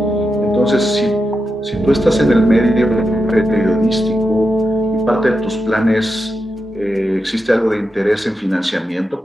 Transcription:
Already playing: C#2 F3 G#3 B3 D4
1.72 F#1 A3
1.83 C#2
1.93 F#3
2.03 A3
2.14 C#4
2.24 F#4

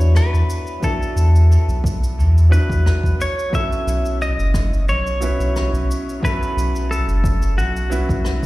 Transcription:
Already playing: F#3 B3 D4 E4 A4 B4 C#5
0.00 E2, cabasa
0.15 B4, cross-stick, cabasa
0.34 E2, cabasa
0.50 cabasa
0.67 cabasa
0.80 F#3 B3 D4, kick, cabasa
0.84 E4 A4
1.02 cabasa
1.16 E2, cabasa
1.36 cabasa
1.52 cabasa
1.68 B1, cabasa
1.84 kick, cabasa
2.03 cabasa
2.18 E2, cabasa
2.38 cabasa
2.49 F#3 B3 D4 E4 B4, cabasa
2.70 E2, kick, cabasa
2.86 cross-stick, cabasa
3.03 E2, kick, cabasa
3.21 C#5, cabasa
3.39 cabasa
3.49 F#3 B3 C#4, kick
3.54 E4 A4 E5, cabasa
3.72 cabasa
3.87 B1, cabasa
4.05 cabasa
4.22 D#5, cabasa
4.38 F#1, cabasa
4.54 kick, cross-stick, cabasa
4.73 cabasa
4.88 B1 C#5, cabasa
5.07 cabasa
5.20 F#3 B3 C#4 E4 B4, cabasa
5.39 B1, cabasa
5.56 cross-stick, cabasa
5.73 B1, cabasa
5.91 cabasa
6.09 cabasa
6.20 F#3 B3 C#4, kick
6.25 E4 A4 B4, cabasa
6.43 cabasa
6.56 B1, cabasa
6.76 cabasa
6.91 A4, cabasa
7.08 F#1, cabasa
7.24 kick, cabasa
7.42 cabasa
7.57 B1 F#4, cabasa
7.76 cabasa
7.90 F#3 B3 C#4 E4 B4, cabasa
8.09 B1, kick, cabasa
8.25 cross-stick, cabasa

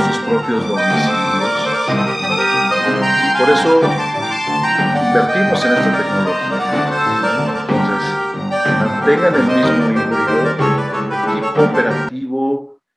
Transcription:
Already playing: G4 A#4 A#5
0.22 D2 D3 C5
0.31 A#4
0.42 A4
0.50 A#4
0.57 G1 G2 D6
0.76 D#5 G5
0.90 D2 D3 A3 A#3 G4 A4
1.07 A4 C5
1.22 G1 G2 A#3 G4 A4
1.40 A#4 D5
1.55 D2 D3 A#3 G4 A4
1.65 A4 C5
1.73 A#4 D5
1.87 C2 C3 D#3 G3 C4 D#4 G4 C5 D#5 D#6
1.98 A4 C5
2.05 G4 A#4
2.20 G1 G2 C4 D#4 G4 D5
2.29 A4 C5
2.37 G4 A#4
2.52 C2 C3 C4 D#4 G4
2.69 A#1 C5 D#5
2.73 A1
2.77 A#1 B1
2.84 C2 C3 D#3 G#3 C4 D#4 G#4 C6
2.95 C6
3.02 G5 A#5
3.16 C2 C3 C4 D#4 G#4
3.34 F5 G#5
3.48 C2 C3 C4 D#4 G#4
3.58 G5 A#5
3.65 F5 G#5
3.81 D2 D3 G3 A3 D4 G4 D5 G5 D6
3.90 G5 A#5
3.98 A5 C6
4.13 A1 A2 A3 D4 G4 D5 A5 D6
4.21 G5 A#5
4.30 A5 C6
4.46 D2 D3 A3 D4 F#4 A5
4.63 F1 G5 A#5
4.67 E2
4.71 F2 F#2
4.78 G1 G2 D3 G3 A#3 D4 G4 G5
4.94 D5 F#5
5.11 D2 D3 A#3 D4 G4
5.28 D#5 G5
5.43 G1 G2 A#3 D4 G4
5.53 D5 F#5
5.61 D#5 G5
5.76 C2 C3 D#3 G3 C4 D#4 G4 A#5
5.93 A#4 D5
6.08 G1 G2 C4 D#4 G4
6.25 C5 D#5
6.41 C2 C3 C4 D#4 G4
6.50 A#4 D5
6.57 B1 C2 D5 F#5
6.64 C2
6.69 C#2 D2 D3 C4 D4 A5
6.73 D2 A3 F#4
6.90 A4 C5
7.05 A1 A2 C4 D4 F#4
7.22 A#4 D5
7.37 D2 D3 C4 D4 F#4
7.47 A4 C5
7.54 A#4 D5
7.68 G1 G2 D3 G3 A#3 D4 G4 A#4 G5
8.00 D2 D3 A#3 D4 G4
8.34 G1 G2 A#3 D4 G4 A#5
8.51 D5 G5
8.65 G1 G2 D3 G3 A#3 D4 G4
8.84 A4 C5
8.98 D2 D3 G3 A#3 D4 G4 A#4
9.16 A4 C5
9.30 G1 G2 D3 G3 A#3 D4 G4 A#4 D5
9.48 C5 D#5
9.62 D#2 D#3 G3 A#3 D#4 G4 A#4 D#5
9.79 A#4 D5
9.95 A#1 A#2 D#3 G3 A#3 D#4 G4 C5
10.11 G4 A#4
10.27 D#2 D#3 G3 A#3 D#4 G4 C5
10.44 A#4 D5
10.59 C#2 C#3 E3 A3 C#4 G4 A4 C#5
10.77 B4 D5
10.88 C#2 C#3 E3 A3 C#4 G4 D5
10.92 C#2 A4 C#5
11.10 G4 B4
11.23 C#2 C#3 E3 A3 C#4 G4 A4
11.27 E4
11.42 A4 C#5
11.55 D2 D3 G3 A#3 D4 G4 A#4 D5
11.74 A4 C5
11.87 D2 D3 G3 A#3 D4 G4 A#4

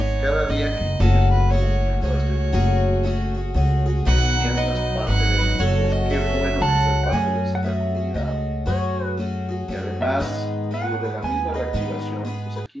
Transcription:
Already playing: G#1 G#3
0.00 B3 D#4 G#4 C#5
0.48 G#1 G#3 B3 D#4 G#4 D#5
0.81 F#1
1.00 F#1 F#3 A3 C#4 F#4 G#4 A4
1.31 B4
1.50 A3 C#4 F#4 G#4 C#5
2.01 C#2 A3 C#4 F#4 G#4 C#5
2.52 F#1 F#3 A3 C#4 F#4 G#4
3.03 A3 C#4 F#4 G#4
3.35 C#4 F#4 G#4
3.54 C#2 A3 C#4 F#4 G#4
3.86 C#4 F#4 G#4
4.05 B1 B2 D#3 F#3 B3 D#4 B4 F#5
4.55 F#3 B3 D#4 B4 D#5
5.07 G#1 F#3 B3 D#4 B4 F#5
5.39 F#3 B3 D#4 B4
5.58 F#1 F#3 C#4 F#4 A4 C#5
5.92 D#5
6.10 F#3 C#4 F#4 A4 E5
6.60 C#2 F#3 C#4 F#4 A4 F#5 A5
7.04 G#5
7.12 F#2 F#3 A3 C#4 F#4 G#4
7.55 F#5
7.63 A3 C#4 F#4 G#4 E5
7.95 C#4 F#4 G#4
8.14 C#2 A3 C#4 F#4 G#4 D#5
8.66 F#2 F#3 A3 C#4 F#4 G#4 C#5
9.17 A3 C#4 F#4 G#4
9.49 C#4 F#4 G#4
9.68 F#2 A3 C#4 F#4 G#4
10.02 E5
10.19 G#2 D#3 G#3 B3 G#4 B4 D#5
10.71 G#3 B3 G#4 B4 F#5
11.03 G#3 B3 G#4 B4
11.22 D#2 G#3 B3 G#4 B4 G#5
11.54 G#3 B3 G#4 B4 D#5
11.73 G#2 D#3 G#3 B3 G#4 B4
12.25 G#3 B3 G#4 B4
12.56 G#3 B3 G#4 B4

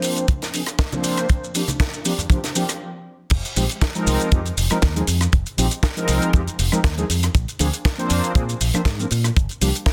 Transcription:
Already playing: F3 A#3 C4 D4 C5
0.02 open hi-hat, maracas, shaker
0.16 closed hi-hat, maracas, shaker
0.28 kick, closed hi-hat, high conga, maracas, shaker
0.42 snare, closed hi-hat, shaker
0.53 F3 A#3 C4 D4 G#4, open hi-hat, maracas, shaker
0.66 cross-stick, closed hi-hat, shaker, maracas
0.79 kick, snare, closed hi-hat, maracas, shaker
0.92 F3 A#3 C4 D4 C5, high bongo, high conga, shaker
1.04 open hi-hat, shaker, maracas
1.17 cross-stick, closed hi-hat, shaker, maracas
1.29 kick, closed hi-hat, shaker, maracas
1.44 shaker
1.54 F3 A#3 C4 D4 G4, open hi-hat, shaker, maracas
1.68 closed hi-hat, high bongo, high conga, maracas, shaker
1.80 kick, snare, closed hi-hat, maracas, shaker
1.94 shaker
2.05 F3 A#3 C4 D4 G4, open hi-hat, maracas, shaker
2.18 closed hi-hat, low conga, maracas, shaker
2.30 F3 A#3 C4 D4 G4, kick, closed hi-hat, high conga, maracas, shaker
2.44 snare, closed hi-hat, shaker
2.55 F3 A#3 C4 D4 G4, open hi-hat, high bongo, maracas, shaker
2.69 cross-stick, closed hi-hat, shaker, maracas
3.30 F1, kick, closed hi-hat, crash, shaker
3.45 closed hi-hat, shaker
3.56 A#1 F3 G#3 C4 D#4 G4, open hi-hat, shaker
3.69 closed hi-hat, shaker
3.81 kick, snare, closed hi-hat, shaker
3.95 F3 G#3 C4 D#4 A#4, closed hi-hat, shaker
4.07 C2, open hi-hat, shaker
4.20 closed hi-hat, shaker
4.31 F2 F3 G#3 C4 D#4 G4, kick, closed hi-hat, shaker
4.46 closed hi-hat, shaker
4.57 F1, open hi-hat, shaker
4.70 F3 G#3 C4 D#4 A#4, muted fingered electric bass stroke, cross-stick, closed hi-hat, shaker
4.82 D#2, kick, snare, closed hi-hat, shaker
4.95 F3 G#3 C4 D#4 G#4, closed hi-hat, shaker
5.07 F2, open hi-hat, shaker
5.21 cross-stick, closed hi-hat, shaker
5.33 F1, kick, closed hi-hat, shaker
5.46 closed hi-hat, shaker
5.57 A#1 F3 G#3 C4 D#4 G4, open hi-hat, shaker
5.71 closed hi-hat, shaker
5.83 kick, snare, closed hi-hat, shaker
5.96 F3 G#3 C4 D#4 A#4, closed hi-hat, shaker
6.08 C2, open hi-hat, shaker
6.22 closed hi-hat, shaker
6.33 F2 F3 G#3 C4 D#4 G4, kick, closed hi-hat, shaker
6.47 muted fingered electric bass stroke, closed hi-hat, shaker
6.59 F1, open hi-hat, shaker
6.72 F3 G#3 C4 D#4 A#4, cross-stick, closed hi-hat, shaker
6.84 D#2, kick, snare, closed hi-hat, shaker
6.97 F3 G#3 C4 D#4 G#4, closed hi-hat, shaker
7.09 F2, open hi-hat, shaker
7.23 cross-stick, closed hi-hat, shaker
7.35 A#1, kick, closed hi-hat, shaker
7.48 closed hi-hat, shaker
7.59 D2 F3 A#3 C4 D4 G#4, open hi-hat, shaker
7.73 closed hi-hat, shaker
7.85 kick, snare, closed hi-hat, shaker
7.98 F3 A#3 C4 D4 C5, closed hi-hat, shaker
8.10 F2, open hi-hat, shaker
8.24 closed hi-hat, shaker
8.35 A#2 F3 A#3 C4 D4 G#4, kick, closed hi-hat, shaker
8.49 closed hi-hat, shaker
8.61 A#1, open hi-hat, shaker
8.74 F3 A#3 C4 D4 C5, cross-stick, closed hi-hat, shaker
8.85 G#2, kick, snare, closed hi-hat, shaker
8.99 F3 A#3 C4 D4 A#4, closed hi-hat, shaker
9.11 A#2, open hi-hat, shaker
9.24 cross-stick, closed hi-hat, shaker
9.37 G1, kick, closed hi-hat, shaker
9.49 closed hi-hat, shaker
9.61 C2 F3 G3 A#3 D4 G4, open hi-hat, shaker
9.75 closed hi-hat, shaker
9.86 kick, snare, closed hi-hat, shaker

